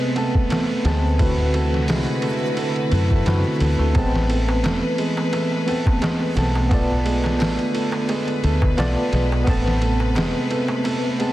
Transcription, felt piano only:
Already playing: G#3 A3
0.16 A3
0.50 A3
0.85 G#3
1.19 A3
1.54 A3
1.88 G#3
2.22 A3
2.57 A3
2.91 A3
3.10 A3
3.26 A3
3.61 A3
3.79 A3
3.95 G#3
4.29 A3
4.64 A3
4.98 G#3
5.33 A3
5.67 A3
6.01 G#3
6.36 A3
6.71 A3
7.05 G#3
7.40 A3
7.74 A3
8.09 G#3
8.43 A3
8.78 A3
9.12 G#3
9.47 A3
9.81 A3
10.16 G#3
10.51 A3
10.85 A3
11.20 G#3

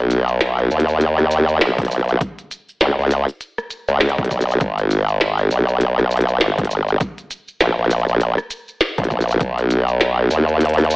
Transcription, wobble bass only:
Already playing: B1
0.71 D#2
1.61 B1
2.81 C#2
2.99 C#2
3.88 C#2
4.18 B1
4.61 G#1
5.51 B1
6.41 G#1
7.61 A#1
7.78 A#1
8.08 A#1
8.98 A#1
9.41 B1
10.30 D#2

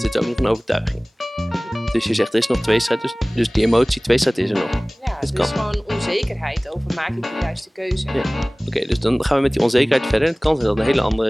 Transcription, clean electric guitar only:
Already playing: C#5
1.20 D5
1.51 A#4
1.75 D5
1.96 C#5
2.19 D5
2.42 C#5
2.64 A#4
2.88 A#4
4.55 A#3 D4 G#4 C#5
5.41 A#3 D4 G#4 D5
5.90 A#3 D4 G#4 C#5
7.23 A#3 D4 G#4 C#5
8.08 A#3 D4 G#4 C#5
8.24 A#3 D4 G#4 C#5
9.92 A#3 D4 G#4 C#5
10.77 A#3 D4 G#4 D5

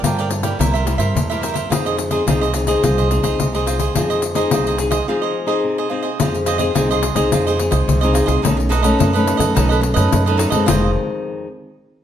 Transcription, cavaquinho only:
0.04 F4 A#4 D5 G5
0.18 A#4 D5 G5
0.30 muted cavaquinho stroke
0.43 A#4 D5 G5
0.59 E4 A#4 C5 E5
0.74 A#4 C5 E5
0.98 A#4 C5 E5
1.30 A#4 C5 E5
1.41 E4 A#4 C5 E5
1.54 A#4 C5 E5
1.70 F4 G#4 C5 D#5
1.86 G#4 C5 D#5
1.97 muted cavaquinho stroke
2.11 G#4 C5 D#5
2.27 F4 G#4 C5 D#5
2.41 G#4 C5 D#5
2.54 muted cavaquinho stroke
2.68 G#4 C5 D#5
2.84 F4 G#4 C5 D#5
2.98 G#4 C5 D#5
3.23 G#4 C5 D#5
3.55 G#4 C5 D#5
3.66 F4 G#4 C5 D#5
3.79 G#4 C5 D#5
3.96 F4 G#4 C5 D#5
4.10 G#4 C5 D#5
4.23 muted cavaquinho stroke
4.36 G#4 C5 D#5
4.52 F4 G#4 C5 D#5
4.67 G#4 C5 D#5
4.79 muted cavaquinho stroke
4.91 G#4 C5 D#5
5.08 F4 G#4 C5 D#5
5.22 G#4 C5 D#5
5.47 G#4 C5 D#5
5.78 G#4 C5 D#5
5.89 F4 G#4 C5 D#5
6.02 G#4 C5 D#5
6.20 F4 G#4 C5 D#5
6.35 muted cavaquinho stroke
6.46 F4 G#4 C5 D#5
6.58 G#4 C5 D#5
6.75 F4 G#4 C5 D#5
6.91 G#4 C5 D#5
7.16 G#4 C5 D#5
7.33 F4 G#4 C5 D#5
7.47 G#4 C5 D#5
7.59 muted cavaquinho stroke
7.71 G#4 C5 D#5
8.01 G#4 C5 D#5
8.14 F4 G#4 C5 D#5
8.26 G#4 C5 D#5
8.42 D#4 A4 B4 D#5
8.57 muted cavaquinho stroke
8.69 D#4 A4 B4 D#5
8.82 A4 B4 D#5
8.98 D#4 A4 B4 D#5
9.13 A4 B4 D#5
9.37 A4 B4 D#5
9.55 D#4 A4 B4 D#5
9.69 A4 B4 D#5
9.81 muted cavaquinho stroke
9.94 A4 B4 D#5
10.26 A4 B4 D#5
10.37 D#4 A4 B4 D#5
10.50 A4 B4 D#5
10.66 F4 G#4 C5 D#5

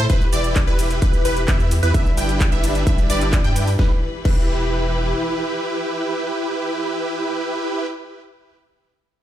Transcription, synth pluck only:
0.10 B4
0.33 D5
0.67 B4
1.02 B4
1.25 B4
1.48 E5
1.83 B4
1.94 E5
2.17 G5
2.52 E5
2.87 E5
3.10 D5
3.44 G5
3.79 B4
4.25 B4

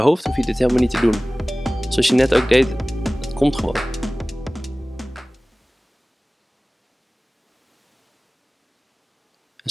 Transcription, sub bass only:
0.26 E1
0.61 E1
1.66 A1
2.18 A1
3.06 E1
3.41 E1
4.47 C2
4.82 C2
5.52 G1

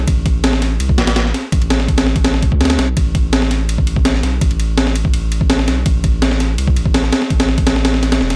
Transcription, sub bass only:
0.08 A1
0.80 C2
0.98 A1
1.52 A1
2.52 D2
2.79 B1
2.97 A1
4.23 B1
4.41 A1
5.14 A1
5.68 B1
5.86 A1
6.58 C2
6.76 A1
7.31 A1
8.21 E1

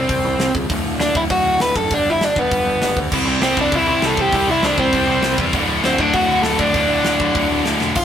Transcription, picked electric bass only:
0.09 C2
0.25 C2
0.39 C2
0.54 C#2
0.70 D1
0.84 D1
0.99 D1
1.15 D1
1.30 D1
1.45 D1
1.60 D1
1.75 F#1
1.91 G1
2.05 G1
2.21 G1
2.36 G1
2.51 G1
2.66 G1
2.81 G1
2.96 D2
3.12 C2
3.25 C2
3.41 C2
3.57 C2
3.72 C2
3.87 C2
4.03 C2
4.17 C2
4.32 C2
4.47 C2
4.62 C2
4.78 C2
4.93 C2
5.07 C2
5.22 C2
5.38 E2
5.53 D1
5.67 D1
5.83 D1
5.98 D1
6.14 D1
6.29 D1
6.44 D1
6.58 D1
6.74 D1
6.88 D1
7.03 D1
7.20 D1
7.35 D1
7.50 D1
7.65 D1
7.80 E1
7.95 F1

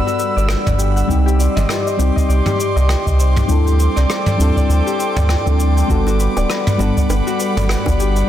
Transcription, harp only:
Already playing: B4 D5 F#5
0.06 F#4
0.19 B4
0.36 D5
0.49 F#5
0.66 D5
0.78 G4
0.96 F#5
1.09 G4
1.26 G4
1.39 D5
1.56 D#5
1.69 D5
1.86 D#5
1.99 G4
2.16 D#5
2.29 D5
2.46 G4
2.59 D5
2.76 D#5
2.88 G5
3.06 D#5
3.19 C5
3.36 G5
3.49 G4
3.66 G4
3.79 C5
3.96 D5
4.09 C5
4.26 D5
4.39 G4
4.56 D5
4.69 C5
4.86 G4
4.99 C5
5.16 D5
5.29 G5
5.46 D5
5.59 A4
5.77 G5
5.89 F#4
6.07 F#4
6.19 B4
6.37 D5
6.50 B4
6.67 D5
6.79 F#4
6.97 D5
7.09 B4
7.27 F#4
7.39 B4
7.57 D5
7.69 F#5
7.87 D5
8.00 G4
8.17 F#5

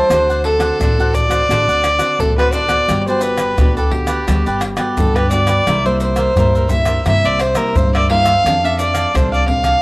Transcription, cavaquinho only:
0.11 D4 C5 D5 F#5
0.30 C5 D5 F#5
0.61 C5 D5 F#5
0.81 D4 C5 D5 F#5
1.00 C5 D5 F#5
1.14 muted cavaquinho stroke
1.30 C5 D5 F#5
1.51 D4 C5 D5 F#5
1.69 C5 D5 F#5
1.83 muted cavaquinho stroke
1.99 C5 D5 F#5
2.38 C5 D5 F#5
2.53 D4 C5 D5 F#5
2.69 C5 D5 F#5
2.89 F#4 G4 B4 D5
3.08 G4 B4 D5
3.38 G4 B4 D5
3.58 F#4 G4 B4 D5
3.77 G4 B4 D5
3.92 muted cavaquinho stroke
4.07 G4 B4 D5
4.27 F#4 G4 B4 D5
4.46 G4 B4 D5
4.62 muted cavaquinho stroke
4.77 G4 B4 D5
5.16 G4 B4 D5
5.30 F#4 G4 B4 D5
5.47 G4 B4 D5
5.68 E4 A#4 C5 E5
5.86 A#4 C5 E5
6.16 A#4 C5 E5
6.38 E4 A#4 C5 E5
6.55 A#4 C5 E5
6.70 muted cavaquinho stroke
6.86 A#4 C5 E5
7.06 E4 A#4 C5 E5
7.24 A#4 C5 E5
7.39 muted cavaquinho stroke
7.55 A#4 C5 E5
7.95 A#4 C5 E5
8.10 E4 A#4 C5 E5
8.24 A#4 C5 E5
8.46 D4 A4 D5 F5
8.64 A4 D5 F5
8.94 A4 D5 F5
9.15 D4 A4 D5 F5
9.32 A4 D5 F5
9.48 muted cavaquinho stroke
9.63 A4 D5 F5

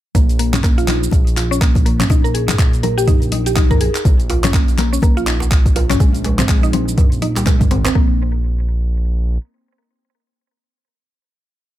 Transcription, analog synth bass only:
0.15 A#1
1.12 A#1
2.10 A#1
2.59 A#1
4.05 A#1
5.03 A#1
6.00 A#1
6.49 A#1
7.47 A#1
7.71 G#1
7.95 A#1

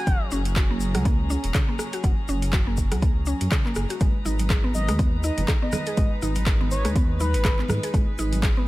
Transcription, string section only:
Already playing: F#3 C#4 G#4 A#5
4.01 G#3 D#4 B4 A#5
7.94 G#4

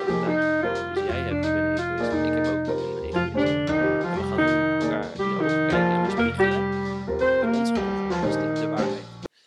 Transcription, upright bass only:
0.08 F1
1.09 F1
2.11 F1
3.01 D#2
3.13 F1
4.01 muted upright bass stroke
4.13 F1
5.03 muted upright bass stroke
5.15 F1
6.17 F1
7.07 D#2
7.20 F1
7.88 D#2
8.22 A#1

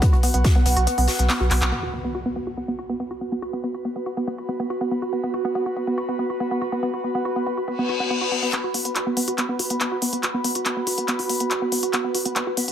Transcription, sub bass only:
0.13 B1
0.34 B1
0.55 B1
0.66 B1
0.77 B1
0.98 B1
1.19 B1
1.40 B1
1.51 B1
1.62 B1

